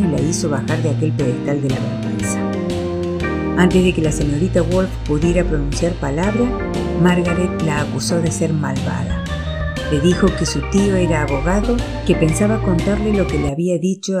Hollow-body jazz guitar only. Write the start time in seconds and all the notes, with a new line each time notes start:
0.02 G3 F4 A4
1.20 G3 A#3 D#4
1.70 G#3 B3 E4
2.04 G3 A#3 D#4
3.21 G3 A#3 D#4
4.05 G3 A#3 D#4
5.23 G3 A#3 F4 A4
6.75 G3 A#3 F4 A4
8.09 G3 A#3 F4 A4
10.12 D#3 G3 A#3 D4
12.12 D#3 G3 A#3 D4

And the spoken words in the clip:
y la hizo bajar de aquel pedestal de la vergüenza. Antes de que la señorita Wolf pudiera pronunciar palabra, Margaret la acusó de ser malvada. Le dijo que su tío era abogado, que pensaba contarle lo que le había dicho